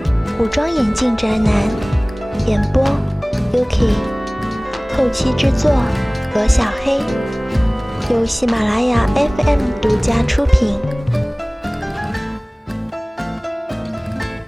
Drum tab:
HH |xxxxxxxxxxxxxxxx|xxxxxxxxxxxxxxxx|xxxxxxxxxxxx----|
TB |x-xxx-xxx-xxx-xx|x-xxx-xxx-xxx-xx|x-xxx-xxx-xx----|
CP |----x-------x---|----x-------x---|----x-----------|
T1 |----------------|----------------|--------------o-|
T2 |----------------|----------------|---------------o|
BD |o-----o-o-------|o------oo-------|o-----o-o-------|